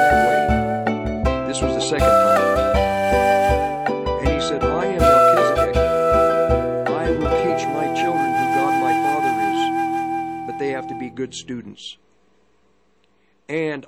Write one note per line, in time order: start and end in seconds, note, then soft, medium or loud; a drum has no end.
0.00 0.46 D3 medium
0.00 0.11 A4 medium
0.00 0.12 D5 medium
0.00 0.83 D5 medium
0.00 0.12 F#5 medium
0.00 0.84 F#5 medium
0.10 0.72 A3 soft
0.10 0.72 D4 soft
0.10 0.72 F#4 medium
0.10 0.31 A4 medium
0.10 0.30 D5 medium
0.10 0.29 F#5 medium
0.10 bombo rim medium
0.10 bombo low medium
0.30 0.49 D5 soft
0.30 0.49 F#5 soft
0.48 1.22 A2 medium
0.48 0.85 A4 medium
0.48 0.86 D5 medium
0.48 0.87 F#5 medium
0.48 bombo low medium
0.86 1.16 A3 soft
0.86 1.17 D4 soft
0.86 1.17 F#4 soft
0.86 1.05 A4 medium
0.86 1.06 D5 medium
0.86 1.05 F#5 medium
0.86 bombo rim medium
1.05 1.24 D5 soft
1.05 1.25 F#5 medium
1.05 bombo low medium
1.23 1.98 C3 medium
1.23 1.61 E4 medium
1.23 1.62 G4 medium
1.23 1.61 C5 loud
1.23 1.60 E5 medium
1.23 1.62 G5 medium
1.23 bombo low medium
1.61 2.22 C4 soft
1.61 2.22 E4 soft
1.61 1.81 E4 medium
1.61 2.22 G4 medium
1.61 1.81 C5 medium
1.61 1.81 E5 medium
1.61 1.80 G5 medium
1.61 bombo low medium
1.82 2.00 E4 soft
1.82 2.00 C5 soft
1.82 2.00 G5 soft
1.99 2.72 G2 medium
1.99 2.37 E4 medium
1.99 2.39 C5 medium
1.99 2.38 C5 medium
1.99 2.36 E5 medium
1.99 2.38 E5 medium
1.99 2.38 G5 medium
1.99 bombo low medium
2.36 2.66 C4 soft
2.36 2.67 E4 soft
2.36 2.56 E4 soft
2.36 2.67 G4 soft
2.36 2.58 B4 medium
2.36 2.55 C5 medium
2.36 2.57 D5 medium
2.36 2.56 E5 soft
2.36 2.54 G5 medium
2.36 bombo rim medium
2.56 2.74 E4 soft
2.56 2.77 C5 medium
2.56 2.74 C5 soft
2.56 2.78 E5 medium
2.56 2.73 G5 soft
2.56 bombo low medium
2.74 3.48 G2 medium
2.74 3.12 G4 medium
2.74 3.11 B4 medium
2.74 3.12 D5 medium
2.74 3.88 D5 medium
2.74 3.10 G5 medium
2.74 3.89 G5 medium
2.74 3.12 B5 medium
2.74 bombo low medium
3.11 3.72 B3 medium
3.11 3.72 D4 soft
3.11 3.72 G4 soft
3.11 3.31 B4 medium
3.11 3.30 D5 medium
3.11 3.31 G5 medium
3.11 3.29 B5 medium
3.11 bombo low medium
3.31 3.49 B4 soft
3.31 3.49 D5 soft
3.31 3.49 B5 soft
3.49 4.23 D3 medium
3.49 3.86 B4 medium
3.49 3.86 D5 medium
3.49 3.85 G5 medium
3.49 3.87 B5 medium
3.49 bombo low medium
3.86 4.18 B3 soft
3.86 4.18 D4 soft
3.86 4.19 G4 medium
3.86 4.06 B4 medium
3.86 4.06 D5 medium
3.86 4.06 G5 medium
3.86 4.05 B5 medium
3.86 bombo rim medium
4.06 4.24 B4 medium
4.06 4.25 D5 soft
4.06 4.25 B5 medium
4.06 bombo low medium
4.25 4.99 E2 medium
4.25 4.60 E4 loud
4.25 4.63 G4 medium
4.25 4.61 B4 medium
4.25 4.60 E5 medium
4.25 4.61 G5 medium
4.25 bombo low medium
4.61 5.23 B3 soft
4.61 4.81 E4 medium
4.61 5.23 E4 soft
4.61 5.23 G4 medium
4.61 4.80 B4 medium
4.61 4.81 E5 medium
4.61 4.79 G5 medium
4.61 bombo low medium
4.80 4.99 E4 soft
4.80 4.99 B4 soft
4.80 4.99 G5 soft
4.99 5.73 B2 medium
4.99 5.36 E4 medium
4.99 5.36 B4 medium
4.99 5.39 B4 medium
4.99 5.35 E5 medium
4.99 5.38 E5 medium
4.99 5.36 G5 medium
4.99 bombo low medium
5.36 5.68 B3 soft
5.36 5.56 E4 medium
5.36 5.69 E4 soft
5.36 5.69 G4 soft
5.36 5.54 A4 medium
5.36 5.55 B4 medium
5.36 5.56 D5 medium
5.36 5.56 E5 soft
5.36 5.54 G5 medium
5.36 bombo rim medium
5.55 5.74 E4 soft
5.55 5.61 B4 medium
5.55 5.74 B4 soft
5.55 5.63 E5 medium
5.55 5.75 G5 medium
5.55 bombo low medium
5.74 6.49 E2 medium
5.74 6.11 E4 medium
5.74 6.13 G4 medium
5.74 6.84 B4 medium
5.74 6.12 B4 medium
5.74 6.84 E5 medium
5.74 6.11 E5 medium
5.74 6.12 G5 medium
5.74 bombo low medium
6.11 6.74 B3 soft
6.11 6.30 E4 medium
6.11 6.74 E4 soft
6.11 6.74 G4 medium
6.11 6.30 B4 medium
6.11 6.31 E5 medium
6.11 6.28 G5 medium
6.11 bombo low medium
6.30 6.48 E4 soft
6.30 6.49 B4 soft
6.30 6.49 G5 soft
6.49 7.12 B2 medium
6.49 6.86 E4 medium
6.49 6.86 B4 medium
6.49 6.85 E5 medium
6.49 6.87 G5 medium
6.49 bombo low medium
6.86 7.18 B3 soft
6.86 7.06 E4 medium
6.86 7.19 E4 soft
6.86 7.19 G4 soft
6.86 7.05 B4 medium
6.86 7.06 E5 medium
6.86 7.04 G5 medium
6.86 bombo rim medium
7.04 11.62 E2 soft
7.04 7.26 E4 soft
7.04 7.26 B4 medium
7.04 7.24 G5 medium
7.04 bombo low medium
7.13 11.66 B2 soft
7.21 11.71 B3 soft
7.21 11.74 G4 medium
7.21 11.76 E5 medium
7.21 bombo low medium
7.26 11.03 E4 medium
7.26 11.78 E4 medium
7.26 11.04 G5 medium
7.31 7.49 E4 soft
7.31 11.79 B4 medium
7.31 11.81 G5 medium
7.39 11.79 G4 soft
7.49 11.84 E5 medium